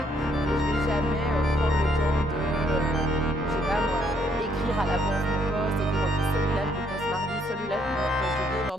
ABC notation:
X:1
M:4/4
L:1/16
Q:1/4=110
K:Bb
V:1 name="Pipe organ"
D,, B, d B b f B B, D,, D, d B b f B B, | E,, B, d B b g B B, F,, B, d B b _a B B, | G,, B, e B b g B B, G,, G, e B b g B B, | D, B, d B b f B B, C, C e c a e A C |]
V:2 name="Pipe organ" clef=bass
D,,,8 D,,,8 | E,,,8 F,,,8 | G,,,8 G,,,8 | D,, z6 z C,,8 |]